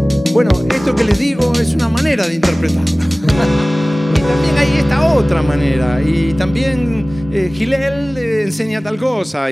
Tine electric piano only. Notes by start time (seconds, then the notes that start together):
Already playing: E3 F#3 B3 D#4 B4 C#5
0.24 E3 F#3 B3 D#4
2.42 F#3 G#3 D4
3.23 D#3 G#3
3.31 C#4 F#4
3.38 B4
4.10 D#3 G#3
4.17 C#4 F#4
4.24 B4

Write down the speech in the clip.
bueno, esto que les digo es una manera de interpretarlo. y también hay esta otra manera. Y también eh, Gilel eh, enseña tal cosa.